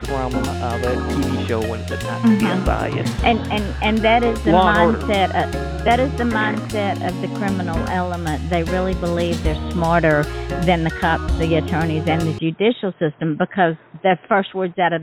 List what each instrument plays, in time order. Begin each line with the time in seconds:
0.05 tonewheel organ A#1, hollow-body jazz guitar G#4, kick, ride
0.31 tonewheel organ G#3 A#3 C4 C#4 F4, hollow-body jazz guitar C4, ride
0.44 tonewheel organ F2, hollow-body jazz guitar F4, kick, hi-hat pedal, ride
0.70 hollow-body jazz guitar G#4, ride
0.83 tonewheel organ D#2 F#3 A#3 C#4 D#4 G#4, hollow-body jazz guitar F#4, kick, ride
1.10 snare, ride
1.22 tonewheel organ F#2, kick, hi-hat pedal, ride
1.48 ride
1.62 tonewheel organ F2, hollow-body jazz guitar D#5, kick, ride
1.88 hollow-body jazz guitar C#5, ride
2.00 tonewheel organ A#2, kick, hi-hat pedal, ride
2.05 hollow-body jazz guitar C5
2.27 hollow-body jazz guitar A4, ride
2.40 tonewheel organ C3 F#3 A3 C4 D#4 F4, kick, ride
2.66 kick, ride
2.79 tonewheel organ A2, hi-hat pedal
2.92 mid tom
3.05 snare
3.18 tonewheel organ F2 A#3 C#4, kick, crash
3.45 ride
3.57 tonewheel organ C#2, kick, hi-hat pedal, ride
3.83 tonewheel organ C#4 F4, ride
3.96 tonewheel organ A#1 F4 G#4, kick, ride
4.23 hollow-body jazz guitar A#3 C#4 G#4 C5, ride
4.35 tonewheel organ C#2, kick, hi-hat pedal, ride
4.62 tonewheel organ F#4 A#4, ride
4.74 tonewheel organ D#2 D#4 F#4, kick, ride
5.01 tonewheel organ C#4 F4, ride
5.14 tonewheel organ F2 D#4 F#4, kick, hi-hat pedal, ride
5.33 tonewheel organ G4
5.40 tonewheel organ F4 G#4, ride
5.52 tonewheel organ C#2, hollow-body jazz guitar D#3 F#3 C#4 F4, kick, ride
5.72 tonewheel organ F#4
5.79 tonewheel organ F4 G#4, ride
5.91 tonewheel organ D#2, kick, hi-hat pedal, ride
6.18 tonewheel organ D#4 F#4, ride
6.30 tonewheel organ A#2 C#4 F4, hollow-body jazz guitar A#3 C#4 G#4 C5, kick, ride
6.57 tonewheel organ C4 D#4, ride
6.69 tonewheel organ G#2 C#4 F4, kick, hi-hat pedal, ride
6.95 ride
7.09 tonewheel organ C3 A#3 C#4, kick, ride
7.35 ride
7.48 tonewheel organ G#2, kick, hi-hat pedal, ride
7.73 hollow-body jazz guitar A#3 C#4 G#4 C5, kick, ride
7.87 tonewheel organ F2, kick, ride
8.13 ride
8.26 tonewheel organ D#2, kick, hi-hat pedal, ride
8.53 ride
8.66 tonewheel organ C#2, hollow-body jazz guitar A#3 C#4 G#4 C5, kick, snare, ride
8.92 tonewheel organ C#2, kick, ride
9.05 tonewheel organ F2, snare, hi-hat pedal
9.18 snare
9.31 snare
9.44 tonewheel organ D#2 A#3 D#4, kick, crash
9.71 ride
9.84 tonewheel organ C2, kick, hi-hat pedal, ride
10.11 tonewheel organ C2 D#4 F#4, ride
10.23 tonewheel organ A#1 F4 G#4, kick, ride
10.49 hollow-body jazz guitar D#3 F#3 C#4 F4, ride
10.62 tonewheel organ C#2, kick, hi-hat pedal, ride
10.89 tonewheel organ C#2 F#4 A#4, ride
11.02 tonewheel organ D#2 D#4 F#4, kick, ride
11.28 tonewheel organ C#4 F4, kick, crash
11.41 tonewheel organ F2, hi-hat pedal
11.68 tonewheel organ F4 G#4, ride
11.81 tonewheel organ F#2, kick, ride
12.07 hollow-body jazz guitar D#3 F#3 C#4 F4, ride
12.20 tonewheel organ G#2, kick, hi-hat pedal, ride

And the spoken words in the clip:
from uh, that TV show. What is it? Not Mhm. CSI. It's and and and that is the Law mindset uh, that is the mindset of the criminal element they really believe they're smarter than the cops the attorneys and the judicial system because the first words out of